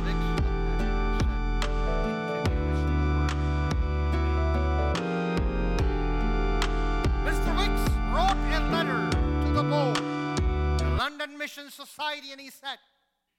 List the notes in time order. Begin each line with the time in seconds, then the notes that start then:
Already playing: E1 E3 A3 D4 F#4 G4 A4 F#5 D6
0.37 E1 G4, kick
0.79 A3 D4 G4
1.20 E1 A3, kick
1.62 D4 A4 D5, clap
1.86 D1 B4 E5
2.04 A3
2.29 A4 D5
2.44 D2 D3 D4 E4 F#4 B4 E5, kick
2.49 B4
2.87 B3
3.30 clap
3.71 D2 F#4, kick
4.12 B3 E4 F#4
4.37 B4 E5
4.54 B3 C#5 F#5
4.78 A4 D5
4.94 F3 C4 D#4 G4 G#4 A#4 F5 G5 D#6, clap
4.99 A#4
5.35 F1 F3 A#3 C4 D#4 G4 G#4, kick
5.40 C5
5.77 E1 E3 D4 F#4 G4 A4 F#5 D6, kick
5.82 A4
6.21 A3
6.63 clap
7.04 E1 G4, kick
7.45 A3 D4 G4
7.87 E1 A3, kick
8.29 D4, clap
8.69 E3 A3 D4 F#4 G4
8.74 A4
9.10 D2 D3 D4 E4 F#4 B4 E5, kick, closed hi-hat
9.15 B4
9.54 D3 B3
9.95 clap, closed hi-hat
10.37 D2 F#4, kick, closed hi-hat
10.79 B3 E4 F#4 B4 E5, closed hi-hat